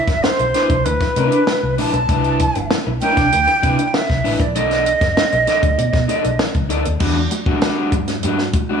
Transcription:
0.00 0.25 E5 medium
0.08 0.20 G1 medium
0.08 muted overdriven electric guitar stroke soft
0.08 kick loud
0.08 snare soft
0.08 closed hi-hat soft
0.23 0.86 C5 medium
0.23 muted overdriven electric guitar stroke soft
0.23 snare loud
0.39 0.52 B1 medium
0.39 muted overdriven electric guitar stroke medium
0.39 closed hi-hat soft
0.54 0.68 D4 medium
0.54 0.68 E4 medium
0.54 0.69 B4 medium
0.54 snare soft
0.54 closed hi-hat medium
0.69 0.85 C2 medium
0.69 muted overdriven electric guitar stroke soft
0.69 kick loud
0.69 closed hi-hat medium
0.84 0.98 D2 loud
0.84 1.78 B4 medium
0.84 muted overdriven electric guitar stroke soft
0.84 closed hi-hat medium
1.00 muted overdriven electric guitar stroke soft
1.00 kick medium
1.00 snare soft
1.00 closed hi-hat soft
1.16 1.29 C3 loud
1.16 1.37 D4 medium
1.16 1.32 E4 medium
1.16 1.31 B4 loud
1.16 closed hi-hat medium
1.32 muted overdriven electric guitar stroke soft
1.32 closed hi-hat soft
1.47 muted overdriven electric guitar stroke soft
1.47 snare loud
1.63 1.79 C2 medium
1.78 1.91 A#1 medium
1.78 1.89 D4 medium
1.78 1.89 E4 medium
1.78 1.89 B4 medium
1.78 2.67 A5 loud
1.78 open hi-hat medium
1.94 2.06 B1 medium
1.94 muted overdriven electric guitar stroke medium
1.94 closed hi-hat soft
2.09 2.46 C2 loud
2.09 2.38 D4 medium
2.09 2.38 E4 medium
2.09 2.38 B4 medium
2.09 kick loud
2.09 closed hi-hat medium
2.24 closed hi-hat soft
2.39 kick medium
2.39 closed hi-hat medium
2.55 2.68 G1 medium
2.55 muted overdriven electric guitar stroke soft
2.55 closed hi-hat soft
2.71 muted overdriven electric guitar stroke soft
2.71 snare loud
2.87 2.99 B1 medium
2.87 muted overdriven electric guitar stroke medium
3.01 3.22 D4 medium
3.01 3.17 E4 medium
3.01 3.16 B4 medium
3.01 3.87 G5 loud
3.01 closed hi-hat medium
3.17 3.29 C2 medium
3.17 muted overdriven electric guitar stroke soft
3.17 kick loud
3.17 snare soft
3.17 closed hi-hat medium
3.32 3.45 D2 loud
3.32 muted overdriven electric guitar stroke soft
3.32 closed hi-hat medium
3.47 muted overdriven electric guitar stroke medium
3.47 closed hi-hat soft
3.63 3.76 C3 loud
3.63 3.76 D4 loud
3.63 3.77 E4 medium
3.63 3.77 B4 loud
3.63 kick medium
3.63 closed hi-hat medium
3.78 muted overdriven electric guitar stroke soft
3.78 closed hi-hat medium
3.87 3.96 G5 medium
3.94 4.43 E5 medium
3.94 muted overdriven electric guitar stroke soft
3.94 snare loud
4.10 4.22 C2 medium
4.10 kick medium
4.10 snare soft
4.24 4.37 A1 medium
4.24 4.35 D4 medium
4.24 4.35 E4 medium
4.24 4.36 B4 medium
4.24 open hi-hat medium
4.40 4.57 A#1 medium
4.40 4.58 D5 medium
4.40 muted overdriven electric guitar stroke soft
4.40 kick loud
4.40 closed hi-hat medium
4.55 4.93 B1 loud
4.55 4.84 D#4 medium
4.55 4.84 A4 loud
4.55 4.84 D5 medium
4.55 6.40 D#5 medium
4.55 closed hi-hat medium
4.71 snare soft
4.71 closed hi-hat soft
4.86 closed hi-hat medium
5.01 5.14 F#1 medium
5.01 muted overdriven electric guitar stroke medium
5.01 kick medium
5.01 snare soft
5.01 closed hi-hat medium
5.17 muted overdriven electric guitar stroke soft
5.17 snare loud
5.32 5.45 B1 medium
5.32 muted overdriven electric guitar stroke soft
5.32 closed hi-hat soft
5.47 5.61 D#4 medium
5.47 5.61 A4 medium
5.47 5.62 D5 loud
5.47 snare soft
5.47 closed hi-hat medium
5.63 5.75 D2 medium
5.63 muted overdriven electric guitar stroke soft
5.63 kick loud
5.63 closed hi-hat medium
5.78 5.91 B2 loud
5.78 muted overdriven electric guitar stroke soft
5.78 closed hi-hat medium
5.93 6.06 B2 medium
5.93 muted overdriven electric guitar stroke soft
5.93 kick medium
5.93 snare soft
5.93 closed hi-hat soft
6.08 6.22 D#4 medium
6.08 6.22 A4 medium
6.08 6.22 D5 loud
6.08 closed hi-hat medium
6.24 6.37 B1 medium
6.24 muted overdriven electric guitar stroke medium
6.24 closed hi-hat soft
6.39 muted overdriven electric guitar stroke soft
6.39 snare loud
6.54 6.71 C#2 medium
6.54 kick medium
6.54 closed hi-hat soft
6.69 6.83 D2 medium
6.69 6.80 D#4 medium
6.69 6.81 A4 medium
6.69 6.81 D5 medium
6.69 closed hi-hat medium
6.85 6.98 D#2 medium
6.85 muted overdriven electric guitar stroke soft
6.85 closed hi-hat medium
7.00 7.25 E2 loud
7.00 7.14 G3 medium
7.00 7.14 D4 medium
7.00 7.14 F#4 medium
7.00 kick loud
7.00 crash loud
7.31 muted overdriven electric guitar stroke soft
7.31 closed hi-hat medium
7.46 7.58 G3 soft
7.46 7.58 D4 medium
7.46 7.57 F#4 medium
7.46 muted fingered electric bass stroke soft
7.46 kick loud
7.61 7.90 G3 loud
7.61 7.90 D4 medium
7.61 7.91 F#4 medium
7.61 snare loud
7.61 closed hi-hat medium
7.92 8.17 G2 medium
7.92 muted overdriven electric guitar stroke soft
7.92 kick medium
7.92 closed hi-hat medium
8.08 muted overdriven electric guitar stroke soft
8.08 snare soft
8.08 closed hi-hat medium
8.23 8.48 G2 loud
8.23 8.37 G3 medium
8.23 8.37 D4 medium
8.23 8.37 F#4 medium
8.23 closed hi-hat medium
8.38 snare soft
8.53 muted overdriven electric guitar stroke soft
8.53 kick loud
8.53 closed hi-hat medium
8.70 8.80 G3 medium
8.70 8.80 D4 medium
8.70 8.80 F#4 medium

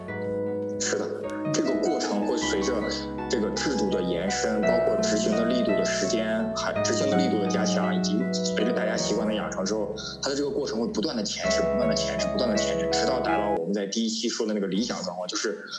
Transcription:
0.00 0.84 F#4 soft
0.00 0.11 A4 medium
0.00 0.10 C#5 medium
0.00 0.23 D#5 medium
0.00 1.74 F#5 medium
0.08 2.45 G#2 medium
0.08 3.54 B4 medium
0.46 1.64 B3 soft
0.85 3.17 F#4 soft
1.23 2.02 D#4 soft
1.23 1.57 C#5 medium
1.45 1.78 D#5 medium
1.65 2.80 B3 soft
1.65 1.98 E5 medium
1.85 2.18 F#5 medium
2.03 4.64 D#4 soft
2.03 2.35 G#5 medium
2.22 2.54 A5 medium
2.41 4.65 C#2 soft
2.41 2.73 B5 medium
2.61 2.92 C#6 medium
2.81 6.71 B3 soft
2.81 6.71 B5 medium
3.18 5.30 F#4 soft
3.18 3.80 A5 medium
3.56 4.26 B4 soft
3.56 4.66 G#5 medium
3.91 4.65 D#5 soft
4.27 8.17 B4 soft
4.27 7.11 F#5 medium
4.62 6.79 B1 medium
4.62 5.67 E5 medium
4.98 6.79 A3 medium
5.32 7.81 F#4 medium
5.32 5.93 D#5 medium
5.68 6.38 A4 medium
5.68 6.79 E5 medium
6.03 6.78 C#5 medium
6.39 6.78 A4 medium
6.75 9.04 G#2 medium
6.75 7.45 D#5 medium
7.11 9.04 F#3 medium
7.11 9.04 F#5 medium
7.46 8.97 G#4 medium
7.46 8.58 D#5 medium
7.82 8.58 F#4 medium
7.82 9.16 E5 medium
8.20 9.03 B4 medium
8.59 9.03 F#4 soft
8.59 9.03 D#5 medium
8.95 11.43 C#2 soft
8.95 11.43 E3 soft
8.95 11.44 A#3 soft
8.95 12.17 G#4 soft
8.99 11.44 C#5 medium
11.43 13.57 C#2 medium
11.43 12.55 B4 medium
11.43 11.81 C#5 medium
11.43 12.54 E5 medium
11.81 13.57 E3 soft
11.81 12.54 C#5 medium
12.18 12.90 G#4 medium
12.18 12.81 D#5 medium
12.54 13.27 E4 medium
12.54 13.57 B4 medium
12.54 13.57 C#5 medium
12.54 13.57 E5 medium
12.91 13.57 G#4 medium
12.91 13.52 F#5 medium
13.28 13.57 E4 medium
13.28 13.57 G#5 loud

